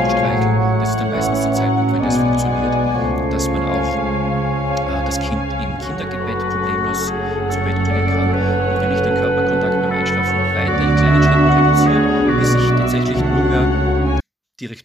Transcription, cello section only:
Already playing: B2
0.29 A2
1.13 A2
2.00 B2
2.96 C#3
3.93 C#3
4.87 C#3
5.80 F#2
10.68 D3
12.29 B2
13.16 C#3

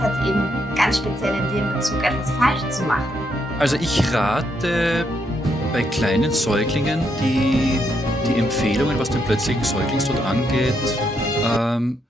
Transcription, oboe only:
Already playing: F5
1.23 F5
1.76 D#5
2.26 D#5
2.62 D5
2.80 C5
3.14 C5
3.32 A#4
3.67 C5
3.85 A#4
4.22 C5
4.40 D5

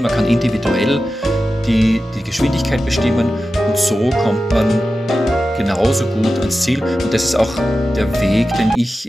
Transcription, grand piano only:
Already playing: C5
0.07 F4 G4 D5
0.65 A#3 C4 C#4 E4 C5
1.23 E4 A#4 C#5
2.39 A#3 C4 C#4 E4
2.96 G#3 A#3 D#4 G4 G#4 D5
3.55 G4 G#4 D#5
4.12 G#4 A#4 F5
4.52 G4 G#4 D5
5.09 C4 C#4 F4 G4 D#5
5.28 A#4 C#5 F5
5.85 F4 G4 C#5
6.24 C4 C#4 F4 G4
6.81 C4 C#4 F4 A#4
7.57 A#3 C4 D#4 G4 A#4 D5
8.13 D#5
8.51 G5
8.70 G#5

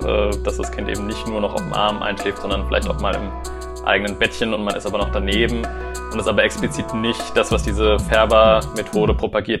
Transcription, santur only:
Already playing: F#3 A3 B3 D4 E4
0.01 F#4
0.64 F#4
0.81 B4
0.95 B3
1.12 A3
1.58 B4
1.89 D4
2.06 B4
2.21 B3
2.37 A3
2.83 B3
3.14 E4
3.45 F#4
4.87 F#3
5.01 F#4
5.64 F#4
5.80 B4
5.95 B3
6.12 A3
6.58 A4
6.74 E4
6.89 A3
7.06 B3
7.20 B3
7.37 E4
7.83 B3
8.14 E4
8.46 F#4

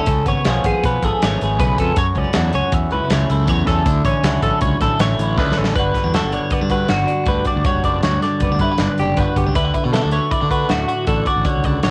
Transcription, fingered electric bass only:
0.07 C#2
0.26 G#1
0.47 B1
0.64 G#1
0.84 B1
1.03 G#1
1.23 G#1
1.42 G#1
1.59 B1
1.79 F2
1.97 F#2
2.16 C#2
2.36 E2
2.54 C#2
2.72 E2
2.92 C#2
3.11 C#2
3.30 C#2
3.48 E2
3.67 E2
3.86 D2
4.05 A1
4.23 C#2
4.42 A1
4.62 C#2
4.81 A1
5.00 A1
5.18 A1
5.38 C#2
5.57 A1
5.75 G1
6.04 E2
6.23 G1
6.62 G2
6.90 G1
7.26 D2
7.56 D2
7.74 F#1
7.84 F#1
8.04 D2
8.41 F#1
8.51 D2
8.59 G2
8.80 G1
8.99 F#1
9.17 G1
9.36 G1
9.47 C#2
9.55 D2
9.85 B2
10.05 D2
10.42 D3
10.70 D2
11.07 A1
11.36 A1
11.56 C#2
11.64 C#2
11.84 A1

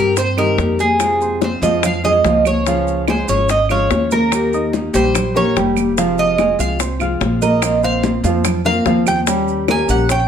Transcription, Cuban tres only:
Already playing: A#4
0.19 C5
0.38 A#4
0.80 G#4
1.44 C5
1.63 D#5
1.85 F5
2.05 D#5
2.47 C#5
3.10 C5
3.29 C#5
3.50 D#5
3.71 C#5
4.12 A#4
4.95 C5
5.37 C#5
6.19 D#5
6.60 F5
7.42 D#5
7.84 F5
8.66 F5
9.08 G5
9.71 G#5
9.90 F#5
10.11 G5

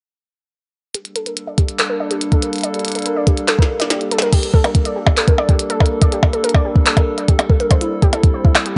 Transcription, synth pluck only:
0.95 G4
1.16 A4
1.26 A#4
1.47 D5
1.58 G4
1.79 A4
1.90 A#4
2.00 D5
2.11 G4
2.32 A4
2.42 A#4
2.64 D5
2.74 G4
2.95 A4
3.06 A#4
3.16 D5
3.27 G4
3.48 A4
3.59 A#4
3.80 D5
3.90 G4
4.12 A4
4.22 A#4
4.33 G4
4.54 A4
4.64 A#4
4.85 D5
4.96 G4
5.17 A4
5.28 A#4
5.38 D5
5.49 G4
5.70 A4
5.80 A#4
6.02 D5
6.12 G4
6.33 A4
6.44 A#4
6.54 D5
6.65 G4
6.86 A4
6.97 A#4
7.18 D5
7.28 G4
7.50 A4
7.60 A#4
7.71 C5
7.81 E4
8.02 G4
8.13 A4
8.34 C5
8.45 E4
8.66 G4

